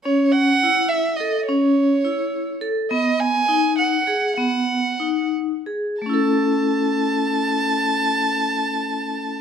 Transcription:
<<
  \new Staff \with { instrumentName = "Violin" } { \time 5/8 \key a \lydian \tempo 4 = 99 cis''8 fis''4 e''8 dis''8 | cis''2 r8 | dis''8 gis''4 fis''4 | fis''4. r4 |
a''2~ a''8~ | a''2~ a''8 | }
  \new Staff \with { instrumentName = "Vibraphone" } { \time 5/8 \key a \lydian cis'4 e'4 a'8 | cis'4 e'4 a'8 | b4 dis'4 gis'8 | b4 dis'4 gis'8 |
<a cis' e' a'>2~ <a cis' e' a'>8~ | <a cis' e' a'>2~ <a cis' e' a'>8 | }
>>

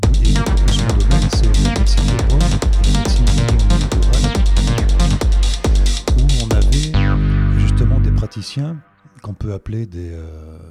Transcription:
<<
  \new Staff \with { instrumentName = "Acid bass" } { \clef bass \time 4/4 \key g \minor \tempo 4 = 139 g,16 r8 bes16 g16 r16 g,16 bes,16 g,16 r16 f16 g,16 g,16 r8 bes16 | g16 r16 g,16 bes,16 g,16 r16 f16 g,16 g,16 r8 bes16 g16 r16 g,16 bes,16 | g,16 r16 f16 g,16 g,16 r8 bes16 g16 r16 g,16 bes,16 g,16 r16 f16 g,16 | r1 |
g,8 r2. r8 | r1 | }
  \new Staff \with { instrumentName = "FM bass" } { \clef bass \time 4/4 \key g \minor r8 g,,8 r8 g,,8 r8 g,,8 r8 g,,8 | r8 g,,8 r8 g,,8 r8 g,,8 r8 g,,8 | r8 g,,8 r8 g,,8 r8 g,,8 r8 g,,8 | r1 |
g,,2. r4 | r1 | }
  \new DrumStaff \with { instrumentName = "Drums" } \drummode { \time 4/4 <hh bd>16 hh16 hho16 hh16 <hh bd>16 hh16 hho16 hh16 <hh bd>16 hh16 hho16 hh16 <hh bd>16 hh16 hho16 hh16 | <hh bd>16 hh16 hho16 hh16 <hh bd>16 hh16 hho16 hh16 <hh bd>16 hh16 hho16 hh16 <hh bd>16 hh16 hho16 hh16 | <hh bd>16 hh16 hho16 hh16 <hh bd>16 hh16 hho16 hh16 <hh bd>16 hh16 hho16 hh16 <hh bd>16 hh16 hho16 hh16 | <hh bd>16 hh16 hho16 hh16 <hh bd>16 hh16 hho16 hh16 <hh bd>16 hh16 hho16 hh16 <hh bd>16 hh16 hho16 hh16 |
r4 r4 r4 r4 | r4 r4 r4 r4 | }
>>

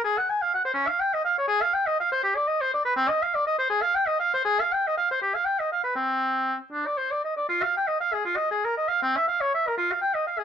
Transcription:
\new Staff \with { instrumentName = "Oboe" } { \time 6/8 \key des \lydian \tempo 4. = 81 aes'16 ges''16 aes''16 f''16 ges''16 c''16 des'16 f''16 g''16 ees''16 f''16 des''16 | \key g \phrygian aes'16 f''16 g''16 ees''16 f''16 c''16 g'16 d''16 ees''16 c''16 d''16 b'16 | c'16 ees''16 f''16 d''16 ees''16 c''16 aes'16 f''16 g''16 ees''16 f''16 c''16 | aes'16 f''16 g''16 ees''16 f''16 c''16 g'16 f''16 g''16 ees''16 f''16 b'16 |
c'4. d'16 d''16 c''16 d''16 ees''16 d''16 | \key f \minor f'16 f''16 g''16 ees''16 f''16 aes'16 f'16 ees''16 aes'16 bes'16 ees''16 f''16 | c'16 e''16 f''16 des''16 e''16 bes'16 f'16 f''16 g''16 ees''16 f''16 aes'16 | }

